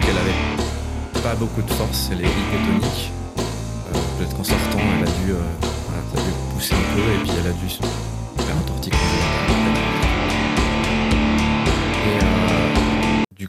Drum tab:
CC |x-------|--------|--------|--------|
RD |--------|--------|--------|--------|
HH |o-o-o-o-|o-o-o-o-|o-o-o-o-|o-o-o-o-|
SD |o-o-o-o-|o-o-o-o-|o-o-o-o-|o-o-o-o-|
BD |o-------|o-------|o-------|o-------|

CC |x-------|--------|
RD |-xxxxxxx|xxxxxxxx|
HH |--------|--------|
SD |--o---o-|--o---o-|
BD |o-o-o-o-|o-o-o-o-|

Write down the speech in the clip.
qu'elle avait pas beaucoup de force, elle est hypotonique. peut-être qu'en sortant, elle a dû, voilà, ça a dû pousser un peu et puis elle a dû faire un congénital peut-être. Et euh, du